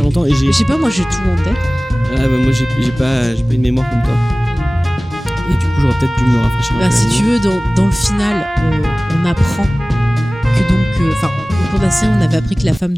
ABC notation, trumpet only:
X:1
M:4/4
L:1/16
Q:"Swing 16ths" 1/4=113
K:Bbm
V:1 name="Trumpet"
z2 d d3 B A3 B c3 c2- | c8- c2 z2 F2 A2- | A A F2 A2 A B8- B- | B12 A G F2- |
F B A3 c B3 A A3 B c2- | c2 d4 A2 F4 z4 |]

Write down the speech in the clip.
longtemps et je sais pas moi j'ai tout en tête. Ah bah moi j'ai j'ai pas j'ai pas une mémoire comme toi. Mm. et du coup j'aurais peut-être dû me rafraîchir un Bah, peu la si tu veux, dans, dans le final, euh, on apprend que donc, euh, enfin, au cours de la série, on avait appris que la femme